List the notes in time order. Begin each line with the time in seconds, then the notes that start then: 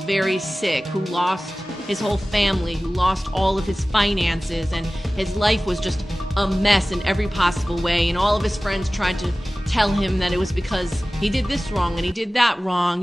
Already playing: D#4 D#5, riser
0.01 closed hi-hat, shekere
0.12 D#3, closed hi-hat, shekere
0.22 A#3, open hi-hat, shekere
0.33 E4, closed hi-hat, shekere
0.43 D#3, closed hi-hat, shekere
0.54 closed hi-hat, shekere
0.64 open hi-hat, shekere
0.75 D#3, closed hi-hat, shekere
0.85 D#3, closed hi-hat, shekere
0.96 closed hi-hat, shekere
1.06 D#4, open hi-hat, shekere
1.17 E4, closed hi-hat, shekere
1.27 closed hi-hat, reverse cymbal, shekere
1.38 D#3, closed hi-hat, shekere
1.48 E3, open hi-hat, shekere
1.59 E3, closed hi-hat, shekere
1.69 E3, snare
1.80 snare
1.90 D#3
2.00 C#3, snare
2.11 D#3 D#4 D#5, kick, closed hi-hat, crash, ride, impact, high woodblock, shekere
2.21 D#1 G3, closed hi-hat, shekere
2.32 D#1 E3, open hi-hat, shekere
2.42 D#1 D#4, closed hi-hat, shekere
2.53 kick, snare, closed hi-hat, ride, high woodblock, shekere
2.63 D#1, closed hi-hat, shekere
2.74 D#1 D#3, open hi-hat, shekere
2.84 D#1, closed hi-hat, high woodblock, shekere
2.95 D#3, kick, closed hi-hat, ride, shekere
3.05 D#1 D#3, closed hi-hat, shekere
3.16 D#1, open hi-hat, shekere
3.26 D#1, closed hi-hat, high woodblock, shekere
3.37 D#3, kick, snare, closed hi-hat, ride, shekere
3.47 D#1 G3, closed hi-hat, shekere
3.57 D#1 E3, open hi-hat, high woodblock, shekere
3.68 D#2 D#4, closed hi-hat, shekere
3.79 kick, closed hi-hat, ride, shekere
3.89 D#1, closed hi-hat, shekere
4.00 D#1 D#3, open hi-hat, high woodblock, shekere
4.10 D#1, closed hi-hat, shekere
4.21 D#3, kick, snare, closed hi-hat, ride, shekere
4.31 D#1 D#3, closed hi-hat, high woodblock, shekere
4.41 D#1, open hi-hat, shekere
4.52 D#1, closed hi-hat, shekere
4.63 D#3, kick, closed hi-hat, ride, shekere
4.73 D#1 G3, closed hi-hat, high woodblock, shekere
4.84 D#1 E3, open hi-hat, shekere
4.94 D#1 D#4, closed hi-hat, shekere
5.05 kick, snare, closed hi-hat, ride, high woodblock, shekere
5.15 D#1, closed hi-hat, shekere
5.25 D#1 D#3, open hi-hat, shekere
5.36 D#2, closed hi-hat, shekere
5.46 D#3, kick, closed hi-hat, ride, high woodblock, shekere
5.57 D#1 D#3, closed hi-hat, shekere
5.68 D#1, open hi-hat, shekere
5.78 D#1, closed hi-hat, high woodblock, shekere
5.88 D#3, kick, snare, closed hi-hat, ride, shekere
5.99 D#1 G3, closed hi-hat, shekere
6.10 D#1 E3, open hi-hat, shekere
6.20 D#1 D#4, closed hi-hat, high woodblock, shekere
6.31 kick, closed hi-hat, ride, shekere
6.41 D#1, closed hi-hat, shekere
6.51 D#1 D#3, open hi-hat, high woodblock, shekere
6.62 D#1, closed hi-hat, shekere
6.73 D#3, kick, snare, closed hi-hat, ride, shekere
6.83 D#1 D#3, closed hi-hat, shekere
6.93 D#1, open hi-hat, high woodblock, shekere
7.04 D#2, closed hi-hat, shekere
7.14 D#3, kick, closed hi-hat, ride, shekere
7.25 D#1 G3, closed hi-hat, high woodblock, shekere
7.35 D#1 E3, open hi-hat, shekere
7.46 D#1 D#4, closed hi-hat, shekere
7.56 kick, snare, closed hi-hat, ride, shekere
7.67 D#1, closed hi-hat, high woodblock, shekere
7.77 D#1 D#3, open hi-hat, shekere
7.88 D#1, closed hi-hat, shekere
7.98 D#3, kick, closed hi-hat, ride, high woodblock, shekere
8.09 D#1 D#3, closed hi-hat, shekere
8.19 E1 E3, open hi-hat, shekere
8.30 C#2 E3, closed hi-hat, shekere
8.40 E3, kick, snare, closed hi-hat, ride, high woodblock, shekere
8.51 D#1, closed hi-hat, shekere
8.61 D#1 D#3, open hi-hat, shekere
8.72 D#1 C#3, closed hi-hat, high woodblock, shekere
8.81 D#3 A#4, kick, closed hi-hat, ride, high woodblock, shekere
8.92 D#1 G3, closed hi-hat, shekere
9.03 D#1 E3, open hi-hat, shekere
9.14 D#1 D#4, closed hi-hat, shekere
9.24 kick, snare, closed hi-hat, ride, high woodblock, shekere
9.35 D#1, closed hi-hat, shekere
9.45 D#1 D#3, open hi-hat, shekere
9.56 D#1, closed hi-hat, high woodblock, shekere
9.66 D#3, kick, closed hi-hat, ride, shekere
9.76 D#1 D#3, closed hi-hat, shekere
9.87 D#1 D#3, open hi-hat, shekere
9.97 D#1, closed hi-hat, high woodblock, shekere
10.08 D#3, kick, snare, closed hi-hat, ride, shekere
10.18 D#1 G3, closed hi-hat, shekere
10.28 D#1 E3, open hi-hat, high woodblock, shekere
10.40 D#2 D#4, closed hi-hat, shekere
10.50 kick, closed hi-hat, ride, shekere
10.60 D#1, closed hi-hat, shekere
10.71 D#1 D#3, open hi-hat, high woodblock, shekere
10.82 D#1, closed hi-hat, shekere
10.92 D#3, kick, snare, closed hi-hat, ride, shekere
11.02 D#1 D#3, closed hi-hat, high woodblock, shekere
11.13 D#1 D#3, open hi-hat, shekere
11.24 D#1, closed hi-hat, shekere
11.34 D#3, kick, closed hi-hat, ride, shekere
11.45 D#1 G3, closed hi-hat, high woodblock, shekere
11.54 D#1 E3, open hi-hat, shekere
11.66 D#1 D#4, closed hi-hat, shekere
11.76 kick, snare, closed hi-hat, ride, high woodblock, shekere
11.87 D#1, closed hi-hat, shekere
11.97 D#1 D#3, open hi-hat, shekere
12.07 D#2, closed hi-hat, shekere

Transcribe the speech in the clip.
very sick, who lost his whole family, who lost all of his finances, and his life was just a mess in every possible way. And all of his friends tried to tell him that it was because he did this wrong and he did that wrong.